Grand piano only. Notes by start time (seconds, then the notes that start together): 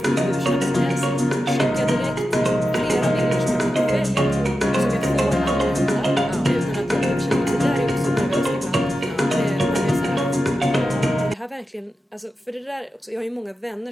0.04 C#3 F#3 A#3 F4
0.45 C#3 F#3 A#3 F4
0.74 C#3 F#3 A#3 F4
1.18 C#3 F#3 A#3 F4
1.47 C#3 F#3 A#3 F4
1.60 C3 G#3 A#3 D#4
1.88 C3 G#3 A#3 D#4
2.32 C3 G#3 A#3 D#4
2.74 C3 G#3 A#3 D#4
3.02 C3 G#3 A#3 D#4
3.46 C3 G#3 A#3 D#4
3.75 C3 G#3 A#3 D#4
4.17 C#3 G#3 C4 F4
4.61 G#3 C4 C#4 F4
5.03 C#3 G#3 C4 F4
5.31 C#3 G#3 C4 F4
5.76 C#3 G#3 C4 F4
6.04 C#3 G#3 C4 F4
6.45 C#3 A#3 C4 F4
6.90 C#3 A#3 C4 F4
7.31 C#3 A#3 C4 F4
7.60 C#3 A#3 C4 F4
8.04 C#3 A#3 C4 F4
8.32 C#3 A#3 C4 F4
8.74 C#3 F#3 A#3 F4
9.18 C#3 F#3 A#3 F4
9.60 C#3 F#3 A#3 F4
9.88 C#3 F#3 A#3 F4
10.32 C#3 F#3 A#3 F4
10.61 C#3 F#3 A#3 F4
10.74 C3 G#3 A#3 D#4
11.03 C3 G#3 A#3 D#4